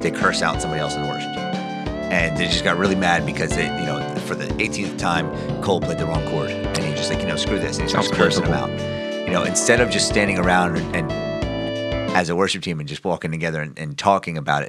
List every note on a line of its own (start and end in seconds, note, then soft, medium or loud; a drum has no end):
0.00 0.13 A2 medium
0.00 0.52 C3 medium
0.00 0.54 A3 medium
0.00 6.11 A3 medium
0.00 0.52 C4 medium
0.00 0.56 C4 medium
0.00 0.56 E4 medium
0.00 0.55 B4 medium
0.00 0.56 B5 medium
0.05 closed hi-hat medium
0.21 0.46 A1 medium
0.21 0.56 E5 medium
0.21 snare loud
0.38 closed hi-hat soft
0.54 1.04 D2 medium
0.54 1.49 D3 medium
0.54 6.11 F#3 medium
0.54 1.20 A3 medium
0.54 6.11 C4 medium
0.54 1.20 D4 medium
0.54 6.11 D4 medium
0.54 1.20 F#4 medium
0.54 1.21 C5 medium
0.54 1.55 F#5 medium
0.54 kick loud
0.54 open hi-hat medium
0.70 closed hi-hat medium
0.87 closed hi-hat medium
1.04 closed hi-hat soft
1.20 closed hi-hat medium
1.36 1.49 D3 medium
1.36 2.28 F#3 medium
1.36 2.28 A3 medium
1.36 2.28 D4 medium
1.36 2.28 C5 medium
1.36 closed hi-hat medium
1.53 1.86 G5 medium
1.53 snare loud
1.53 tambourine medium
1.69 closed hi-hat medium
1.86 2.11 D2 medium
1.86 2.54 E5 medium
1.86 kick medium
1.86 closed hi-hat medium
2.03 closed hi-hat medium
2.19 kick medium
2.19 closed hi-hat medium
2.35 2.48 D2 medium
2.35 closed hi-hat medium
2.52 2.77 D3 medium
2.52 3.18 D5 medium
2.52 kick medium
2.52 closed hi-hat medium
2.68 closed hi-hat medium
2.85 3.10 D2 medium
2.85 snare loud
2.85 tambourine medium
3.02 closed hi-hat medium
3.17 3.43 C#2 medium
3.17 4.13 C3 medium
3.17 3.41 A3 medium
3.17 3.41 D4 medium
3.17 3.41 F#4 medium
3.17 3.41 C5 medium
3.17 open hi-hat medium
3.34 closed hi-hat medium
3.50 3.76 D2 loud
3.50 3.85 A3 medium
3.50 3.85 D4 medium
3.50 3.85 F#4 medium
3.50 3.86 C5 medium
3.50 4.13 F#5 loud
3.50 kick loud
3.50 closed hi-hat medium
3.67 closed hi-hat soft
3.84 closed hi-hat medium
4.00 4.13 D3 medium
4.00 4.80 A3 medium
4.00 4.80 D4 medium
4.00 4.80 F#4 medium
4.00 4.81 C5 medium
4.00 closed hi-hat soft
4.17 snare loud
4.17 tambourine medium
4.33 closed hi-hat medium
4.50 4.75 D2 medium
4.50 kick medium
4.50 closed hi-hat medium
4.66 closed hi-hat medium
4.83 snare medium
4.99 5.12 F#1 medium
5.15 5.28 F#2 medium
5.15 5.84 A3 medium
5.15 5.84 D4 medium
5.15 5.85 F#4 medium
5.15 5.23 B4 medium
5.15 high tom medium
5.23 5.88 C5 medium
5.32 5.45 F#1 medium
5.49 5.61 A1 medium
5.49 mid tom medium
5.49 tambourine medium
5.66 mid tom medium
5.82 6.06 F#1 medium
5.82 6.17 E5 loud
5.82 floor tom medium
5.98 floor tom medium
6.15 6.39 G1 medium
6.15 7.10 G2 medium
6.15 8.43 G3 medium
6.15 6.49 A3 medium
6.15 11.38 D4 medium
6.15 6.49 D4 medium
6.15 6.49 G4 medium
6.15 8.43 A4 medium
6.15 8.43 B4 medium
6.15 6.50 B4 medium
6.15 6.81 D5 loud
6.15 kick loud
6.15 crash medium
6.48 closed hi-hat medium
6.64 6.77 G2 loud
6.64 6.87 A3 medium
6.64 6.87 D4 medium
6.64 6.87 G4 medium
6.64 6.87 B4 medium
6.64 kick medium
6.81 7.43 D5 loud
6.81 snare loud
6.81 closed hi-hat medium
6.81 tambourine medium
6.97 7.31 A3 medium
6.97 7.31 D4 medium
6.97 7.32 G4 medium
6.97 7.32 B4 medium
7.14 7.38 D2 medium
7.14 kick medium
7.14 closed hi-hat medium
7.46 7.69 A3 medium
7.46 7.69 D4 medium
7.46 7.70 G4 medium
7.46 7.70 B4 medium
7.46 7.62 D5 medium
7.46 kick medium
7.46 closed hi-hat medium
7.63 7.81 G1 medium
7.79 8.04 G2 loud
7.79 8.14 A3 medium
7.79 8.14 D4 medium
7.79 8.14 G4 medium
7.79 8.14 B4 medium
7.79 8.48 B4 medium
7.79 kick medium
7.79 closed hi-hat medium
8.12 8.37 G1 medium
8.12 snare loud
8.12 closed hi-hat medium
8.12 tambourine medium
8.29 8.44 A3 medium
8.29 8.46 D4 medium
8.29 8.46 G4 medium
8.29 8.46 B4 medium
8.45 8.95 F#1 loud
8.45 11.39 F#3 medium
8.45 9.11 A3 medium
8.45 12.19 E4 medium
8.45 9.12 E4 medium
8.45 9.12 F#4 medium
8.45 11.39 A4 medium
8.45 8.79 D5 medium
8.45 9.12 D5 medium
8.45 kick loud
8.45 closed hi-hat medium
8.78 9.47 D5 medium
8.78 closed hi-hat medium
9.12 closed hi-hat medium
9.28 9.40 F#2 loud
9.28 9.51 A3 medium
9.28 9.51 E4 medium
9.28 9.51 F#4 medium
9.28 9.51 D5 medium
9.44 10.44 E5 medium
9.44 snare loud
9.44 closed hi-hat loud
9.44 tambourine medium
9.60 9.95 A3 medium
9.60 9.95 E4 medium
9.60 9.95 F#4 medium
9.60 9.96 D5 medium
9.77 10.02 F#1 loud
9.77 kick medium
9.77 closed hi-hat medium
10.10 10.33 A3 medium
10.10 10.33 E4 medium
10.10 10.33 F#4 medium
10.10 10.34 D5 medium
10.10 kick medium
10.10 closed hi-hat medium
10.27 10.39 F#1 loud
10.43 10.78 F#2 medium
10.43 10.77 A3 medium
10.43 10.78 E4 medium
10.43 10.78 F#4 medium
10.43 10.78 D5 loud
10.43 kick loud
10.43 closed hi-hat medium
10.76 11.01 F#1 medium
10.76 snare loud
10.76 closed hi-hat medium
10.76 tambourine medium
10.92 11.27 A3 medium
10.92 11.27 E4 medium
10.92 11.27 F#4 medium
10.92 11.27 D5 medium
11.09 11.34 G#1 medium
11.09 11.44 E5 loud
11.09 closed hi-hat medium
11.42 11.67 A1 loud
11.42 12.19 A2 medium
11.42 12.19 A3 medium
11.42 11.76 C4 medium
11.42 12.19 C4 medium
11.42 11.77 E4 medium
11.42 11.77 A4 medium
11.42 12.10 D5 loud
11.42 11.77 E5 medium
11.42 kick loud
11.42 closed hi-hat medium
11.75 closed hi-hat medium
11.91 12.04 A2 medium
11.91 12.14 C4 medium
11.91 12.14 E4 medium
11.91 12.15 A4 medium
11.91 12.15 E5 medium
11.91 kick medium
12.08 12.19 C5 loud
12.08 snare loud
12.08 closed hi-hat loud
12.08 tambourine medium